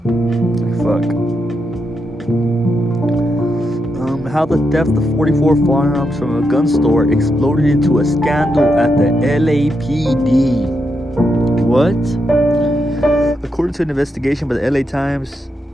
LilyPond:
<<
  \new Staff \with { instrumentName = "Upright piano" } { \time 6/8 \key bes \major \tempo 4. = 54 << { r2. | r2. | r2. | r2 a''16 g''16 f''8 |
r2. | r2. | } \\ { r2. | r2. | r2. | r2 r8 <d' d''>8~ |
<d' d''>4. <c' c''>4. | <bes bes'>4. <d' d''>4 <d' d''>8 | } >> }
  \new Staff \with { instrumentName = "Upright piano" } { \clef bass \time 6/8 \key bes \major bes,8 f8 d'8 f'4. | bes,8 f8 d'8 f'4. | d,8 a,8 d8 f4. | d,8 a,8 d8 f4. |
<bes, f d'>2. | <bes, f d'>4. r4. | }
>>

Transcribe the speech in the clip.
Like fuck um, how the theft of 44 firearms from a gun store exploded into a scandal at the LAPD. What? According to an investigation by the LA Times,